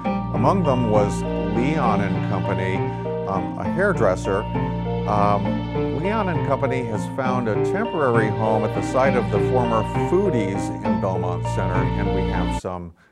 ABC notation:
X:1
M:3/4
L:1/16
Q:1/4=100
K:Eblyd
V:1 name="Glockenspiel"
z4 b z6 z | z4 b z6 z | z4 b z6 z | z4 b z6 z |
z4 b z6 z | z4 b z6 z | z4 b z6 z |]
V:2 name="Grand piano"
g z G z d z g z e z g z | g z G z d z g z e z g z | a z A z d z a z f z a z | a z A z d z a z f z a z |
g z G z d z g z e z g z | g z G z d z g z e z g z | a z A z d z a z f z a z |]
V:3 name="Grand piano"
c z G z3 G z B z C z | c z G z3 G z B z C z | c z A z3 A z B z C z | c z A z3 A z B z C z |
c z G z3 G z B z C z | c z G z3 G z B z C z | c z A z3 A z B z C z |]
V:4 name="String section"
[DG]12- | [DG]8- [DG]3 z | [DA]12- | [DA]8- [DA]3 z |
[DG]12- | [DG]8- [DG]3 z | [DA]12 |]
V:5 name="Cello" clef=bass
G, z D, z3 C, z3 E, z | G, z D, z3 C, z3 E, z | A, z D, z3 C, z3 F, z | A, z D, z3 C, z3 F, z |
G, z D, z3 C, z3 E, z | G, z D, z3 C, z3 E, z | A, z4 z C, z3 F, z |]
V:6 name="Double bass section" clef=bass
B,,,12- | B,,,12 | B,,,12- | B,,,12 |
B,,,12- | B,,,12 | B,,,12 |]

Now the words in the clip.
Among them was Leon and Company, um, a hairdresser. Um, Leon and Company has found a temporary home at the site of the former Foodies in Belmont Center, and we have some